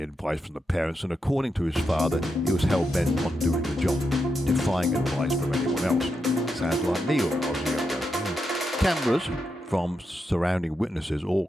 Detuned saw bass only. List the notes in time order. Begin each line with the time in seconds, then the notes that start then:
1.76 D#2
2.12 D#2
2.47 D#2
2.83 C#2
3.06 D#2
3.30 D#2
3.65 C#2
4.01 C#2
4.36 C#2
4.72 G#1
4.95 C#2
5.19 C#2
5.54 A#1
5.90 A#1
6.25 A#1
6.61 G#1
6.84 A#1
7.08 A#1
7.43 F1
7.79 F1
8.14 F1
8.49 F1
8.73 C2
8.97 F2
9.08 F1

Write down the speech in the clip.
advice from the parents, and according to his father, he was hell bent on doing the jump, defying advice from anyone else. Sounds like me when I was younger. Yeah. Cameras from surrounding witnesses all